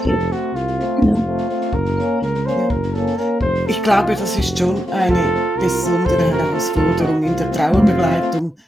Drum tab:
SD |-oo-ooo--o-ooo|-oo-ooo--oooo-|-oo-o-oo-ooooo|-oo-ooo--ooooo|
BD |o-------o-----|o-------o-----|o-------o-----|o-------o-----|

SD |-oo-ooo--ooooo|
BD |o-------o-----|